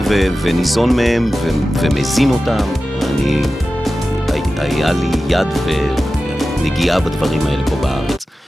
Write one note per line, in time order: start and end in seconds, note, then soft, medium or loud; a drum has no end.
0.00 0.17 F#3 soft
0.00 0.18 C4 medium
0.00 0.18 E4 medium
0.00 0.18 F#4 medium
0.00 0.17 A4 medium
0.05 0.20 F#1 medium
0.05 0.16 C4 medium
0.05 0.16 D4 medium
0.05 0.17 F#4 medium
0.05 0.17 B4 medium
0.05 snare medium
0.05 closed hi-hat medium
0.21 0.58 G1 medium
0.21 0.87 G2 medium
0.21 0.47 D4 medium
0.21 1.45 G4 medium
0.21 1.45 B4 loud
0.21 kick medium
0.21 closed hi-hat medium
0.47 1.03 G3 soft
0.47 1.03 B3 soft
0.47 0.58 B3 medium
0.47 1.03 D4 medium
0.47 0.59 D4 medium
0.47 0.59 G4 medium
0.47 0.59 B4 medium
0.47 snare medium
0.47 closed hi-hat medium
0.63 0.87 D2 medium
0.63 closed hi-hat medium
0.90 1.04 C2 medium
0.90 1.01 B3 medium
0.90 1.01 D4 medium
0.90 1.01 G4 medium
0.90 1.01 B4 medium
0.90 kick medium
0.90 snare loud
0.90 closed hi-hat medium
1.06 1.42 B1 medium
1.06 kick medium
1.06 closed hi-hat medium
1.32 1.43 B3 medium
1.32 1.44 D4 medium
1.32 1.44 G4 medium
1.32 1.44 B4 medium
1.32 snare medium
1.32 closed hi-hat medium
1.49 1.71 G1 medium
1.49 snare soft
1.62 high tom medium
1.75 1.89 B1 medium
1.75 1.86 B3 medium
1.75 1.86 D4 medium
1.75 1.86 G4 medium
1.75 1.86 D5 medium
1.75 mid tom medium
1.83 floor tom medium
1.91 2.14 C2 loud
1.91 2.56 C3 medium
1.91 2.74 G3 medium
1.91 2.74 C4 medium
1.91 2.72 C4 medium
1.91 1.98 D4 soft
1.91 2.73 E4 medium
1.91 2.57 G4 medium
1.91 2.75 C5 medium
1.91 kick loud
1.91 crash medium
1.97 2.77 E4 medium
2.16 2.31 B1 medium
2.16 2.28 C4 medium
2.16 2.28 E4 medium
2.16 2.28 G4 medium
2.16 2.28 C5 medium
2.16 snare loud
2.16 clap medium
2.16 closed hi-hat medium
2.33 2.69 D2 medium
2.33 closed hi-hat medium
2.59 2.65 C4 medium
2.59 2.65 E4 medium
2.59 2.65 G4 medium
2.59 2.66 C5 medium
2.59 kick medium
2.59 snare loud
2.59 clap loud
2.59 closed hi-hat medium
2.63 2.75 C4 medium
2.63 2.77 A4 loud
2.67 2.75 E4 medium
2.67 2.76 G4 medium
2.67 2.76 C5 medium
2.75 3.11 C2 loud
2.75 3.40 C3 medium
2.75 3.58 G3 medium
2.75 3.58 C4 medium
2.75 2.82 D#4 soft
2.75 3.58 A#4 medium
2.75 kick loud
2.75 closed hi-hat medium
2.79 3.18 E4 medium
2.79 3.61 E4 medium
2.79 3.19 G4 medium
2.79 3.21 A#4 loud
3.01 3.12 C4 medium
3.01 3.12 E4 medium
3.01 3.13 G4 medium
3.01 3.13 A#4 medium
3.01 snare loud
3.01 clap medium
3.01 closed hi-hat medium
3.18 3.54 A#1 medium
3.18 3.58 E4 medium
3.18 3.58 G4 medium
3.18 3.61 C5 loud
3.18 closed hi-hat medium
3.43 3.54 C4 medium
3.43 3.55 E4 medium
3.43 3.55 G4 medium
3.43 3.55 A#4 medium
3.43 kick medium
3.43 snare medium
3.43 clap medium
3.43 closed hi-hat medium
3.60 3.83 F1 loud
3.60 4.43 F3 medium
3.60 4.43 A3 medium
3.60 4.44 C4 medium
3.60 4.42 C4 medium
3.60 4.42 F4 medium
3.60 4.43 A4 medium
3.60 4.26 A4 loud
3.60 kick loud
3.60 closed hi-hat medium
3.85 4.00 A1 medium
3.85 3.97 A3 medium
3.85 3.97 C4 medium
3.85 3.97 F4 medium
3.85 3.98 A4 medium
3.85 snare loud
3.85 clap medium
3.85 closed hi-hat medium
4.02 4.38 G1 medium
4.02 closed hi-hat loud
4.28 4.34 A3 medium
4.28 4.34 C4 medium
4.28 4.34 F4 medium
4.28 4.45 A4 loud
4.28 4.35 B4 medium
4.28 kick medium
4.28 snare loud
4.28 clap loud
4.28 closed hi-hat medium
4.36 4.44 A3 medium
4.36 4.45 C4 medium
4.36 4.45 F4 medium
4.36 4.45 A4 medium
4.44 4.81 A1 loud
4.44 5.09 A2 medium
4.44 5.28 F3 medium
4.44 5.27 A3 medium
4.44 4.51 C4 soft
4.44 4.73 C4 medium
4.44 4.73 C#4 medium
4.44 4.73 F4 medium
4.44 5.27 G4 medium
4.44 kick loud
4.44 closed hi-hat medium
4.50 5.30 C#3 medium
4.70 4.81 A3 medium
4.70 5.27 C4 medium
4.70 4.82 C#4 medium
4.70 4.82 F4 medium
4.70 4.82 G4 medium
4.70 snare loud
4.70 clap medium
4.70 closed hi-hat medium
4.75 5.27 C#4 medium
4.75 5.15 G4 medium
4.87 5.10 C2 loud
4.87 closed hi-hat medium
5.13 5.27 C#2 loud
5.13 5.24 A3 medium
5.13 5.24 C#4 medium
5.13 5.24 F4 medium
5.13 5.25 G4 medium
5.13 kick medium
5.13 snare loud
5.13 clap medium
5.13 closed hi-hat medium
5.28 5.52 D2 medium
5.28 5.94 D3 medium
5.28 6.12 F3 medium
5.28 6.12 A3 medium
5.28 6.12 D4 medium
5.28 6.10 D4 medium
5.28 5.35 G4 medium
5.28 5.94 G4 loud
5.28 kick loud
5.28 closed hi-hat medium
5.34 6.15 A4 medium
5.55 5.69 B1 medium
5.55 5.66 A3 medium
5.55 5.66 D4 medium
5.55 5.66 F4 medium
5.55 5.67 A4 medium
5.55 snare loud
5.55 clap medium
5.55 closed hi-hat medium
5.71 6.07 C2 medium
5.71 closed hi-hat loud
5.97 6.03 A3 medium
5.97 6.03 D4 medium
5.97 6.03 F4 medium
5.97 6.14 A4 loud
5.97 6.04 B4 medium
5.97 kick loud
5.97 snare loud
5.97 clap loud
5.97 closed hi-hat medium
6.05 6.13 A3 medium
6.05 6.14 D4 medium
6.05 6.14 F4 medium
6.05 6.14 A4 medium
6.14 6.50 D2 loud
6.14 6.79 D3 medium
6.14 6.97 E3 medium
6.14 6.96 C4 medium
6.14 6.97 D4 medium
6.14 6.57 E4 medium
6.14 6.97 F#4 medium
6.14 6.58 F#4 medium
6.14 6.58 B4 loud
6.14 kick loud
6.14 closed hi-hat medium
6.40 6.51 C4 medium
6.40 6.51 D4 medium
6.40 6.51 E4 medium
6.40 6.52 F#4 medium
6.40 snare loud
6.40 clap medium
6.40 closed hi-hat medium
6.56 6.79 F1 loud
6.56 6.96 E4 medium
6.56 6.97 F#4 medium
6.56 6.99 C5 loud
6.56 closed hi-hat medium
6.82 6.97 F#1 medium
6.82 6.93 C4 medium
6.82 6.93 D4 medium
6.82 6.94 E4 medium
6.82 6.94 F#4 medium
6.82 kick medium
6.82 snare loud
6.82 clap medium
6.82 closed hi-hat medium
6.99 7.21 G1 loud
6.99 7.63 G2 medium
6.99 7.81 D3 medium
6.99 7.81 G3 medium
6.99 7.79 C4 medium
6.99 7.82 C4 medium
6.99 7.79 D4 medium
6.99 7.05 F#4 medium
6.99 7.67 A4 loud
6.99 kick loud
6.99 closed hi-hat medium
7.04 7.83 G4 medium
7.23 7.38 A1 medium
7.23 7.35 G3 medium
7.23 7.35 C4 medium
7.23 7.35 D4 medium
7.23 7.36 G4 medium
7.23 snare loud
7.23 clap medium
7.23 closed hi-hat medium
7.41 7.77 C2 medium
7.41 closed hi-hat loud
7.66 7.72 G3 medium
7.66 7.72 C4 medium
7.66 7.73 D4 medium
7.66 7.73 E4 medium
7.66 7.82 A4 loud
7.66 kick medium
7.66 snare loud
7.66 clap loud
7.66 closed hi-hat medium
7.74 7.82 G3 medium
7.74 7.83 C4 medium
7.74 7.83 D4 medium
7.74 7.83 E4 medium
7.82 8.18 G1 medium
7.82 8.18 G2 medium
7.82 8.18 D3 medium
7.82 8.18 G3 medium
7.82 8.18 B3 medium
7.82 8.10 B3 medium
7.82 8.10 D4 medium
7.82 8.09 F4 medium
7.82 8.18 G4 medium
7.82 kick loud
7.82 closed hi-hat medium
8.08 8.18 G3 medium
8.08 8.18 B3 medium
8.08 8.18 D4 medium
8.08 8.18 G4 medium
8.08 snare loud
8.08 clap medium
8.08 closed hi-hat medium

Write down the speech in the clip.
ו- וניזון מהם ו- ומזין אותם. אני, הי- היה לי יד ונגיעה בדברים האלה פה בארץ.